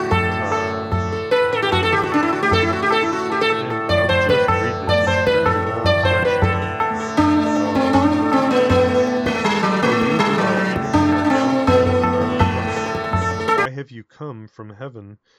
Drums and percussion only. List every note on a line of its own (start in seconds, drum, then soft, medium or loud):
0.02 tabla te medium
0.11 tabla tin loud
0.11 tabla ge loud
0.52 tabla na medium
0.92 tabla na medium
0.92 tabla ge medium
1.32 tabla na medium
1.72 tabla tin medium
1.72 tabla ge medium
1.92 tabla na medium
2.02 tabla ke medium
2.12 tabla na medium
2.31 tabla na medium
2.51 tabla na medium
2.51 tabla ge medium
2.71 tabla te medium
2.91 tabla na medium
3.30 tabla tin medium
3.50 tabla na medium
3.70 tabla na medium
3.89 tabla tin medium
3.89 tabla ge medium
4.09 tabla tin medium
4.09 tabla ge medium
4.29 tabla ke medium
4.48 tabla na medium
4.48 tabla ge medium
4.87 tabla tin medium
4.87 tabla ge medium
5.07 tabla tin medium
5.07 tabla ge medium
5.27 tabla ke medium
5.46 tabla na medium
5.46 tabla ge medium
5.84 tabla tin medium
5.84 tabla ge medium
6.03 tabla tin medium
6.03 tabla ge medium
6.22 tabla ke medium
6.42 tabla tin loud
6.42 tabla ge loud
6.80 tabla na medium
7.18 tabla na medium
7.18 tabla ge medium
7.56 tabla te medium
7.66 tabla te medium
7.75 tabla ke medium
7.85 tabla te medium
7.94 tabla tin medium
7.94 tabla ge medium
8.32 tabla na medium
8.70 tabla na medium
8.70 tabla ge medium
8.88 tabla te medium
9.07 tabla te medium
9.17 tabla te medium
9.26 tabla ke medium
9.36 tabla te medium
9.45 tabla tin medium
9.64 tabla na medium
9.83 tabla te medium
9.92 tabla te medium
10.01 tabla ke medium
10.11 tabla te medium
10.20 tabla na medium
10.39 tabla na medium
10.57 tabla te medium
10.66 tabla te medium
10.76 tabla ke medium
10.85 tabla te medium
10.94 tabla tin medium
10.94 tabla ge medium
11.12 tabla na medium
11.30 tabla na medium
11.67 tabla na medium
11.67 tabla ge medium
11.86 tabla ge medium
12.03 tabla na medium
12.03 tabla ge medium
12.22 tabla te medium
12.40 tabla tin loud
12.40 tabla ge loud
12.77 tabla te medium
12.86 tabla te medium
12.95 tabla ke medium
13.04 tabla te medium
13.13 tabla na medium
13.13 tabla ge medium
13.31 tabla te medium
13.49 tabla na medium